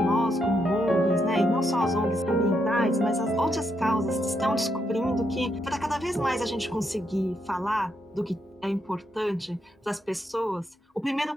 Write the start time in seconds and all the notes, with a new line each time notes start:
Already playing: F3 G#3 C4 G5
0.41 C2 F5
0.65 D#5
0.88 F3 G#3 C4 C#5
1.10 D#5
1.35 F3 G#3 C4 F5
1.81 F2 G5
2.04 C5
2.28 G3 A#3 C4 A#4
2.52 C#5
2.77 G3 A#3 C4 C5
3.01 F5
3.26 F2 E5
3.80 G3 A#3 C4
4.08 C5
4.40 G3 A#3 C4 E5
5.03 F1 C2 F5
6.14 F4 G#4
6.19 C5